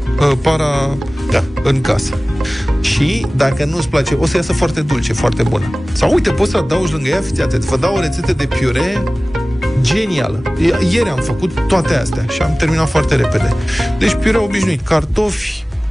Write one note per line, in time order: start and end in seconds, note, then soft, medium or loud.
0.06 0.26 A#1 loud
0.06 0.20 A#3 medium
0.06 0.21 C4 medium
0.06 0.21 F4 medium
0.06 0.21 G4 medium
0.18 0.27 F4 medium
0.18 0.27 C5 medium
0.45 0.65 A#1 medium
0.45 0.64 A#3 medium
0.45 0.64 C4 medium
0.45 0.55 C#4 medium
0.45 0.64 F4 medium
0.45 0.64 G4 medium
0.45 0.54 A#4 medium
0.73 1.04 G#1 loud
0.73 1.13 A#3 medium
0.73 1.13 C4 medium
0.73 1.13 D#4 medium
0.73 1.14 G4 loud
1.02 1.11 C4 medium
1.02 1.10 G#4 medium
1.17 1.32 A#3 medium
1.17 1.32 C4 medium
1.17 1.32 D#4 medium
1.17 1.32 G4 medium
1.29 1.38 D#4 medium
1.29 1.38 C5 medium
1.56 1.76 G1 medium
1.56 1.75 A#3 medium
1.56 1.75 C4 medium
1.56 1.75 D#4 medium
1.56 1.66 D#4 medium
1.56 1.75 G4 medium
1.56 1.66 C5 medium
1.84 2.16 F1 loud
1.84 2.24 G#3 medium
1.84 2.24 C4 medium
1.84 1.94 C4 medium
1.84 2.25 D#4 medium
1.84 2.25 G4 loud
1.84 1.93 G#4 medium
2.13 2.22 D#4 medium
2.13 2.21 C5 medium
2.28 2.48 G#1 medium
2.28 2.43 G#3 medium
2.28 2.43 C4 medium
2.28 2.43 D#4 medium
2.28 2.43 G4 medium
2.40 2.49 D#4 medium
2.40 2.49 C5 medium
2.68 2.87 G#1 medium
2.68 2.86 G#3 medium
2.68 2.86 C4 medium
2.68 2.77 C#4 medium
2.68 2.86 D#4 medium
2.68 2.86 G4 medium
2.68 2.77 A#4 medium
2.96 3.27 A#1 loud
2.96 3.36 G#3 medium
2.96 3.36 C4 medium
2.96 3.36 C#4 medium
2.96 3.36 F4 loud
3.24 3.33 C4 medium
3.24 3.32 G#4 medium
3.39 3.54 G#3 medium
3.39 3.54 C4 medium
3.39 3.54 C#4 medium
3.39 3.54 F4 medium
3.51 3.71 C2 medium
3.51 3.60 F4 medium
3.51 3.60 C5 medium
3.79 4.07 A#1 medium
3.79 3.88 C#4 medium
3.79 3.88 A#4 medium
3.96 4.02 F4 medium
3.96 4.02 C#5 medium
4.06 4.38 C2 loud
4.06 4.47 G3 medium
4.06 4.47 A#3 medium
4.06 4.47 C4 medium
4.06 4.47 F4 loud
4.06 4.16 F4 medium
4.06 4.16 A#4 loud
4.35 4.44 D#4 medium
4.35 4.43 C5 medium
4.50 4.70 A#1 loud
4.50 4.65 G3 medium
4.50 4.65 A#3 medium
4.50 4.65 C4 medium
4.50 4.65 F4 medium
4.63 4.72 F4 medium
4.63 4.71 C5 medium
4.90 5.10 A#1 medium
4.90 5.08 G3 medium
4.90 5.08 A#3 medium
4.90 5.08 C4 medium
4.90 5.00 C#4 medium
4.90 5.08 F4 medium
4.90 4.99 A#4 medium
5.18 5.49 G#1 loud
5.18 5.58 G3 medium
5.18 5.58 A#3 medium
5.18 5.58 C4 medium
5.18 5.58 D#4 loud
5.46 5.55 C4 medium
5.46 5.55 G#4 medium
5.62 5.76 G3 medium
5.62 5.76 A#3 medium
5.62 5.76 C4 medium
5.62 5.76 D#4 medium
5.74 5.83 D#4 medium
5.74 5.82 C5 medium
6.01 6.21 G1 medium
6.01 6.19 G3 medium
6.01 6.19 A#3 medium
6.01 6.19 C4 medium
6.01 6.20 D#4 medium
6.01 6.11 D#4 medium
6.01 6.10 C5 medium
6.29 6.60 F1 loud
6.29 6.69 G#3 loud
6.29 6.69 C4 medium
6.29 6.38 C4 medium
6.29 6.69 D#4 medium
6.29 6.69 G4 loud
6.29 6.38 G#4 medium
6.29 6.43 C5 medium
6.57 6.66 D#4 medium
6.57 6.71 A#4 medium
6.57 6.66 C5 medium
6.73 6.92 G#1 medium
6.73 6.87 G#3 medium
6.73 6.87 C4 medium
6.73 6.87 D#4 medium
6.73 6.87 G4 medium
6.73 6.83 C5 medium
6.85 6.94 D#4 medium
6.85 6.93 C5 medium
7.12 7.32 G#1 loud
7.12 7.30 G#3 medium
7.12 7.30 C4 medium
7.12 7.22 C#4 medium
7.12 7.30 D#4 medium
7.12 7.31 G4 medium
7.12 7.21 A#4 medium
7.12 7.26 A#4 medium
7.40 7.71 A#1 loud
7.40 7.80 C4 medium
7.40 7.80 C#4 medium
7.40 7.80 F4 medium
7.40 7.80 G#4 loud
7.40 7.54 C5 medium
7.68 7.77 C4 medium
7.68 7.77 G#4 medium
7.84 7.98 C4 medium
7.84 7.98 C#4 medium
7.84 7.98 F4 medium
7.84 7.99 G#4 medium
7.84 7.94 C#5 medium
7.96 8.15 C2 medium
7.96 8.05 F4 medium
7.96 8.04 C5 medium
7.96 8.37 F5 medium
8.23 8.51 A#1 medium
8.23 8.33 C#4 medium
8.23 8.32 A#4 medium
8.40 8.46 F4 medium
8.40 8.46 C#5 medium
8.51 8.82 C2 loud
8.51 8.91 A#3 medium
8.51 8.91 C4 medium
8.51 8.91 F4 medium
8.51 8.60 F4 medium
8.51 8.91 G4 loud
8.51 8.60 A#4 medium
8.51 8.65 C5 loud
8.79 8.88 D#4 medium
8.79 8.93 A#4 medium
8.79 8.88 C5 medium
8.95 9.15 A#1 medium
8.95 9.09 A#3 medium
8.95 9.09 C4 medium
8.95 9.10 F4 medium
8.95 9.10 G4 medium
8.95 9.06 C5 medium
9.07 9.16 F4 medium
9.07 9.15 C5 medium
9.34 9.54 A#1 medium
9.34 9.52 A#3 medium
9.34 9.53 C4 medium
9.34 9.44 C#4 medium
9.34 9.53 F4 medium
9.34 9.53 G4 medium
9.34 9.43 A#4 medium
9.34 9.49 A#4 medium
9.62 9.93 G#1 loud
9.62 10.02 A#3 medium
9.62 10.02 C4 medium
9.62 10.02 D#4 medium
9.62 10.02 G4 loud
9.62 9.76 C5 medium
9.91 9.99 C4 medium
9.91 9.99 G#4 medium
9.91 10.04 C5 medium
10.06 10.21 A#3 medium
10.06 10.21 C4 medium
10.06 10.21 D#4 medium
10.06 10.21 G4 medium
10.18 10.27 D#4 medium
10.18 10.27 C5 medium
10.45 10.65 G1 medium
10.45 10.64 A#3 medium
10.45 10.64 C4 medium
10.45 10.64 D#4 medium
10.45 10.55 D#4 medium
10.45 10.64 G4 medium
10.45 10.60 G#4 medium
10.45 10.54 C5 medium
10.73 11.04 F1 loud
10.73 11.13 G#3 loud
10.73 11.13 C4 medium
10.73 10.83 C4 medium
10.73 11.14 D#4 medium
10.73 11.14 G4 loud
10.73 10.82 G#4 medium
10.73 10.88 C5 medium
11.02 11.11 D#4 medium
11.02 11.15 A#4 medium
11.02 11.10 C5 medium
11.17 11.37 G#1 loud
11.17 11.32 G#3 medium
11.17 11.32 C4 medium
11.17 11.32 D#4 medium
11.17 11.32 G4 medium
11.17 11.28 C5 medium
11.29 11.38 D#4 medium
11.29 11.38 C5 medium
11.56 11.76 G#1 medium
11.56 11.75 G#3 medium
11.56 11.75 C4 medium
11.56 11.66 C#4 medium
11.56 11.75 D#4 medium
11.56 11.75 G4 medium
11.56 11.65 A#4 medium
11.56 11.71 A#4 medium
11.84 12.16 A#1 loud
11.84 12.24 C4 medium
11.84 12.25 C#4 medium
11.84 12.25 F4 medium
11.84 12.25 G#4 loud
11.84 11.99 C5 medium
12.13 12.22 C4 medium
12.13 12.21 G#4 medium
12.28 12.43 C4 medium
12.28 12.43 C#4 medium
12.28 12.43 F4 medium
12.28 12.43 G#4 medium
12.28 12.39 C#5 medium
12.40 12.60 C2 medium
12.40 12.49 F4 medium
12.40 12.49 C5 medium
12.40 12.82 F5 medium
12.68 12.87 A#1 loud
12.68 12.77 C#4 medium
12.68 12.77 A#4 medium
12.84 12.91 F4 medium
12.84 12.90 C#5 medium
12.95 13.27 C2 loud
12.95 13.36 A#3 medium
12.95 13.36 C4 medium
12.95 13.36 F4 medium
12.95 13.05 F4 medium
12.95 13.36 G4 loud
12.95 13.04 A#4 loud
12.95 13.10 C5 loud
13.24 13.33 D#4 medium
13.24 13.32 C5 medium
13.24 13.38 D#5 medium
13.39 13.59 A#1 medium
13.39 13.54 A#3 medium
13.39 13.54 C4 medium
13.39 13.54 F4 medium
13.39 13.54 G4 medium
13.39 13.50 F5 medium
13.52 13.60 F4 medium
13.52 13.60 C5 medium
13.79 13.99 A#1 medium
13.79 13.97 A#3 medium
13.79 13.97 C4 medium
13.79 13.88 C#4 medium
13.79 13.97 F4 medium
13.79 13.97 G4 medium
13.79 13.88 A#4 medium
13.79 13.93 F5 medium
14.06 14.38 G#1 loud
14.06 14.47 A#3 medium
14.06 14.47 C4 medium
14.06 14.47 D#4 medium
14.06 14.47 G4 loud
14.06 14.21 D#5 medium
14.35 14.44 C4 medium
14.35 14.43 G#4 medium
14.35 14.49 C5 medium
14.50 14.65 A#3 medium
14.50 14.65 C4 medium
14.50 14.65 D#4 medium
14.50 14.65 G4 medium
14.62 14.74 G#2 loud
14.62 14.72 D#4 medium
14.62 14.71 C5 medium